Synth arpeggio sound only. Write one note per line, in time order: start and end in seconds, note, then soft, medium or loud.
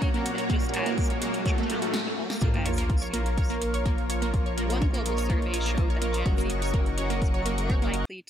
0.02 0.05 C#5 medium
0.14 0.19 A#3 loud
0.38 0.41 C#5 medium
0.50 0.55 A#3 loud
0.74 0.77 C#5 medium
0.86 0.91 A#3 loud
1.10 1.13 C#5 medium
1.22 1.27 A#3 loud
1.46 1.49 C#5 medium
1.58 1.63 A#3 loud
1.70 1.75 F4 medium
1.82 1.90 F#4 medium
2.41 2.47 A#3 loud
2.41 2.47 A#4 medium
2.66 2.69 C#5 medium
2.66 2.69 C#6 medium
2.78 2.83 A#3 loud
2.78 2.83 A#4 medium
3.02 3.05 C#5 medium
3.02 3.05 C#6 medium
3.13 3.19 A#3 loud
3.13 3.19 A#4 medium
3.38 3.41 C#5 medium
3.38 3.41 C#6 medium
3.50 3.55 A#3 loud
3.50 3.55 A#4 medium
3.74 3.77 C#5 medium
3.74 3.77 C#6 medium
3.85 3.91 A#3 loud
3.85 3.91 A#4 medium
4.10 4.13 C#5 medium
4.10 4.13 C#6 medium
4.22 4.27 A#3 loud
4.22 4.27 A#4 medium
4.46 4.49 C#5 medium
4.46 4.49 C#6 medium
4.58 4.63 A#3 loud
4.58 4.63 A#4 medium
4.82 4.85 C#5 medium
4.82 4.85 C#6 medium
4.94 4.99 A#3 loud
4.94 4.99 A#4 medium
5.18 5.21 C#5 medium
5.18 5.21 C#6 medium
5.30 5.35 A#3 loud
5.30 5.35 A#4 medium
5.54 5.57 C#5 medium
5.54 5.57 C#6 medium
5.66 5.71 A#3 loud
5.66 5.71 A#4 medium
5.90 5.93 C#5 medium
5.90 5.93 C#6 medium
6.02 6.07 A#3 loud
6.02 6.07 A#4 medium
6.26 6.29 C#5 medium
6.26 6.29 C#6 medium
6.38 6.43 A#3 loud
6.38 6.43 A#4 medium
6.62 6.65 C#5 medium
6.62 6.65 C#6 medium
6.74 6.79 A#3 loud
6.74 6.79 A#4 medium
6.98 7.01 C#5 medium
6.98 7.01 C#6 medium
7.10 7.15 A#3 loud
7.10 7.15 A#4 medium
7.34 7.37 C#5 medium
7.34 7.37 C#6 medium
7.46 7.51 A#3 loud
7.46 7.51 A#4 medium
7.70 7.73 C#5 medium
7.70 7.73 C#6 medium
7.82 7.87 A#3 loud
7.82 7.87 A#4 medium